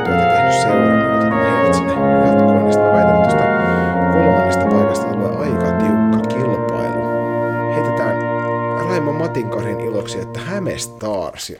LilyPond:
<<
  \new Staff \with { instrumentName = "Cornet" } { \time 3/4 \key f \phrygian \tempo 4 = 81 f''4 ees''4 des''4 | f''4 f''2 | f''4 des''8 r8 c''4 | bes'2.~ |
bes'2. | }
  \new Staff \with { instrumentName = "Flugelhorn" } { \time 3/4 \key f \phrygian a'8 bes'8 c''4 bes'8 aes'8 | f'4 f'4 ges'4 | bes'4 f'8 r8 a'4 | f'2.~ |
f'2. | }
  \new Staff \with { instrumentName = "Euphonium" } { \time 3/4 \key f \phrygian c'4 c'4 des'4 | des'4 aes4 bes4 | des'4. r8 a4 | d'2.~ |
d'2. | }
  \new Staff \with { instrumentName = "Tuba" } { \clef bass \time 3/4 \key f \phrygian f,8 c8 a,8 a,8 bes,8 f,8 | des,8 aes,8 aes,8 f,8 ees,8 f,8 | f,8 ges,8 aes,8 bes,8 f,8 a,8 | bes,2.~ |
bes,2. | }
>>